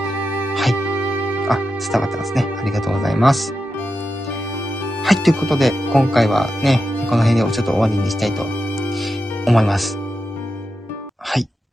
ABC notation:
X:1
M:7/4
L:1/8
Q:1/4=114
K:Gm
V:1 name="Violin"
a2 g4 z8 | f2 g2 a2 g2 f g3 f d | g12 z2 |]
V:2 name="Harp"
G2 D F G F2 B G D2 B,2 D | G2 D F G F2 B G D2 B,2 D | G2 D F G F2 B G D2 B,2 D |]
V:3 name="Cello"
G12- G2 | D12- D2- | D12- D z |]
V:4 name="Bass clarinet" clef=bass
G,,12- G,,2 | G,,12- G,,2- | G,,12- G,,2 |]